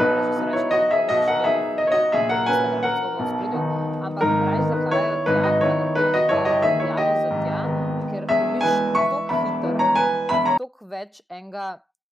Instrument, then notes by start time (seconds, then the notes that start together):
grand piano
0.00 B1 B2 D#4 B4
0.35 F#3 B3 D#4
0.53 E4 C#5
0.71 F#4 D#5
0.91 G#4 E5
1.09 B1 B2 F#4 D#5
1.28 A#4 F#5
1.44 F#3 B3 D#4 G#4 E5
1.78 D#5
1.87 C#5
1.92 F#4 D#5
2.12 A#1 A#2 G#4 E5
2.29 A#4 F#5
2.46 F#3 C#4 B4 G#5
2.83 A#4 F#5
3.19 B1 B2
3.53 D#3 B3 D#4
4.21 G#1 G#2 D#4 A#4
4.57 D#3 B3 D#4
4.72 D#4 B4
4.91 E4 C#5
5.26 G#1 G#2 D#4 B4
5.44 F#4 D#5
5.61 D#3 B3 D#4 E4 C#5
5.95 D#4 B4
6.14 F#4 D#5
6.29 G1 G2 E4 C#5
6.45 G4 D#5
6.62 D#3 A#3 D#4 G#4 E5
6.80 E4 C#5
6.97 G4 D#5
7.30 G#1 G#2
7.63 D#3 G#3 B3
8.29 E1 E2 G#4 E5
8.61 E3 G#3 B3 B4 G#5
8.95 E5 C#6
9.29 E1 E2 E5 B5
9.63 E3 G#3 B3
9.79 C#5 A#5
9.95 B4 G#5
10.29 E1 E2 E5 B5
10.46 C#5 A#5